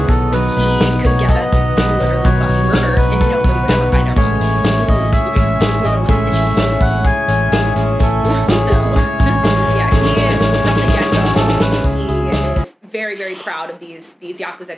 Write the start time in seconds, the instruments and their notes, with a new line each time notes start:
Already playing: clean electric guitar C#3 B3 E4 B4, melodica G#4
0.08 fingered electric bass B1, clean electric guitar B2, steel-string acoustic guitar D#3 F#3 B3 D#4, melodica A4, glass harmonica B4 D#5 F#5 D#6, kick, hi-hat pedal, open hi-hat, tambourine
0.32 clean electric guitar B2 B4, steel-string acoustic guitar B2 D#3 F#3 B3 D#4, melodica B4, hi-hat pedal, open hi-hat, tambourine
0.56 fingered electric bass B1, clean electric guitar D#4, hi-hat pedal, open hi-hat, tambourine
0.68 steel-string acoustic guitar F#3 B3 D#4
0.80 fingered electric bass B1, clean electric guitar B3, snare, hi-hat pedal, open hi-hat, tambourine
1.04 fingered electric bass B1, clean electric guitar D#4, melodica C#5, kick, hi-hat pedal, open hi-hat, tambourine
1.16 steel-string acoustic guitar F#3 B3 D#4
1.28 clean electric guitar A4, melodica D#5, kick, hi-hat pedal, open hi-hat
1.41 clean electric guitar B4
1.52 fingered electric bass B1, steel-string acoustic guitar D#3 F#3 B3 D#4, clean electric guitar B3, kick, hi-hat pedal, open hi-hat, tambourine
1.76 fingered electric bass B1, steel-string acoustic guitar D#3 F#3 B3 D#4, clean electric guitar B4, snare, hi-hat pedal, open hi-hat, tambourine
2.00 fingered electric bass B1, steel-string acoustic guitar D#3 F#3 B3 D#4, clean electric guitar B3, glass harmonica C#6, hi-hat pedal, open hi-hat, tambourine
2.24 fingered electric bass B1, steel-string acoustic guitar B2 D#3 F#3 B3 D#4, clean electric guitar B2 B4, melodica C#5, kick, hi-hat pedal, open hi-hat, tambourine
2.49 fingered electric bass B1, clean electric guitar D#4, hi-hat pedal, open hi-hat, tambourine
2.60 steel-string acoustic guitar F#3 B3 D#4
2.73 fingered electric bass B1, clean electric guitar B3, snare, hi-hat pedal, open hi-hat, tambourine
2.97 fingered electric bass B1, clean electric guitar D#4, melodica B4, kick, hi-hat pedal, open hi-hat, tambourine
3.08 steel-string acoustic guitar F#3 B3 D#4
3.21 clean electric guitar A4, kick, hi-hat pedal, open hi-hat
3.33 clean electric guitar B4
3.44 fingered electric bass B1, steel-string acoustic guitar D#3 F#3 B3 D#4, clean electric guitar B3, kick, hi-hat pedal, open hi-hat, tambourine
3.68 fingered electric bass B1, steel-string acoustic guitar D#3 F#3 B3 D#4, clean electric guitar B4, snare, hi-hat pedal, open hi-hat, tambourine
3.92 fingered electric bass B1, steel-string acoustic guitar D#3 F#3 B3 D#4, clean electric guitar B3, melodica B4, kick, hi-hat pedal, open hi-hat, tambourine
4.16 fingered electric bass A1, steel-string acoustic guitar A2 E3 G#3 C#4 E4, clean electric guitar A3 G#4, melodica C#5, glass harmonica C#5 E5 G#5, kick, hi-hat pedal, open hi-hat, tambourine
4.40 fingered electric bass A1, clean electric guitar E4, hi-hat pedal, open hi-hat, tambourine
4.52 steel-string acoustic guitar G#3 C#4 E4
4.64 fingered electric bass A1, clean electric guitar C#4, snare, hi-hat pedal, open hi-hat, tambourine
4.88 fingered electric bass A1, clean electric guitar E4, melodica D#5, kick, hi-hat pedal, open hi-hat
4.99 steel-string acoustic guitar G#3 C#4 E4
5.13 clean electric guitar G#4, melodica E5, kick, hi-hat pedal, open hi-hat, tambourine
5.35 fingered electric bass A1, steel-string acoustic guitar E3 G#3 C#4 E4, clean electric guitar C#4, kick, hi-hat pedal, open hi-hat, tambourine
5.60 fingered electric bass A1, steel-string acoustic guitar E3 G#3 C#4 E4, clean electric guitar G#4, snare, hi-hat pedal, open hi-hat, tambourine
5.83 fingered electric bass A1, steel-string acoustic guitar E3 G#3 C#4 E4, clean electric guitar C#4, melodica D#5, hi-hat pedal, open hi-hat, tambourine
6.08 fingered electric bass A1, steel-string acoustic guitar A2 E3 G#3 C#4 E4, clean electric guitar A3 G#4, melodica E5, kick, hi-hat pedal, open hi-hat, tambourine
6.32 fingered electric bass A1, clean electric guitar E4, hi-hat pedal, open hi-hat, tambourine
6.43 steel-string acoustic guitar G#3 C#4 E4
6.56 fingered electric bass A1, clean electric guitar C#4, snare, hi-hat pedal, open hi-hat, tambourine
6.81 fingered electric bass A1, clean electric guitar E4, melodica F#5, kick, hi-hat pedal, open hi-hat, tambourine
6.91 steel-string acoustic guitar G#3 C#4 E4
7.04 clean electric guitar G#4, melodica G#5, kick, hi-hat pedal, open hi-hat
7.27 fingered electric bass A1, steel-string acoustic guitar E3 G#3 C#4 E4, clean electric guitar C#4, hi-hat pedal, open hi-hat, tambourine
7.51 fingered electric bass A1, steel-string acoustic guitar E3 G#3 C#4 E4, clean electric guitar G#4, snare, hi-hat pedal, open hi-hat, tambourine
7.76 fingered electric bass A1, steel-string acoustic guitar E3 G#3 C#4 E4, clean electric guitar C#4, melodica G#4, hi-hat pedal, open hi-hat, tambourine
8.00 fingered electric bass A1, steel-string acoustic guitar A2 E3 C#4 E4, clean electric guitar A3, melodica A4, kick, hi-hat pedal, open hi-hat, tambourine
8.24 fingered electric bass A1, clean electric guitar E4, hi-hat pedal, open hi-hat, tambourine
8.35 steel-string acoustic guitar G#3 C#4 E4
8.48 fingered electric bass A1, clean electric guitar C#4, melodica G#4, snare, hi-hat pedal, open hi-hat, tambourine
8.72 fingered electric bass A1, clean electric guitar E4, kick, hi-hat pedal, open hi-hat, tambourine
8.83 steel-string acoustic guitar G#3 C#4 E4
8.96 clean electric guitar G#4, melodica C#5, kick, hi-hat pedal, open hi-hat, tambourine
9.19 fingered electric bass A1, steel-string acoustic guitar E3 G#3 C#4 E4, clean electric guitar C#4, kick, hi-hat pedal, open hi-hat, tambourine
9.43 fingered electric bass A1, steel-string acoustic guitar E3 G#3 C#4 E4, clean electric guitar G#4, snare, hi-hat pedal, open hi-hat, tambourine
9.67 fingered electric bass A1, steel-string acoustic guitar E3 G#3 C#4 E4, clean electric guitar C#4, hi-hat pedal, open hi-hat, tambourine
9.91 fingered electric bass A1, steel-string acoustic guitar A2 E3 G#3 C#4 E4, clean electric guitar A3 G#4, kick, snare, tambourine
10.05 snare
10.16 fingered electric bass A1, clean electric guitar E4, snare, tambourine
10.27 steel-string acoustic guitar G#3 C#4 E4, snare
10.40 fingered electric bass A1, clean electric guitar C#4, snare, tambourine
10.52 snare
10.64 fingered electric bass A1, clean electric guitar E4, snare, tambourine
10.75 steel-string acoustic guitar G#3 C#4 E4, snare
10.88 clean electric guitar G#4, kick, snare, tambourine
11.00 snare
11.12 fingered electric bass A1, steel-string acoustic guitar E3 G#3 C#4 E4, clean electric guitar C#4, snare, tambourine
11.24 snare
11.35 fingered electric bass A1, steel-string acoustic guitar E3 G#3 C#4 E4, clean electric guitar G#4, melodica A4, snare, tambourine
11.48 snare
11.60 fingered electric bass A1, steel-string acoustic guitar E3 G#3 C#4 E4, clean electric guitar C#4, melodica B4, snare, tambourine
11.72 snare
11.84 fingered electric bass C#2, steel-string acoustic guitar C#3 G#3 C#4 E4, clean electric guitar C#3, melodica G#4, glass harmonica C#5 E5 G#5 E6, kick, closed hi-hat
12.08 fingered electric bass C#2, clean electric guitar E4, melodica G#4, closed hi-hat
12.20 steel-string acoustic guitar G#3 C#4 E4
12.32 fingered electric bass C#2, clean electric guitar C#4, snare, closed hi-hat
12.56 fingered electric bass C#2, steel-string acoustic guitar C#3 G#3 C#4 E4, clean electric guitar E4, kick, closed hi-hat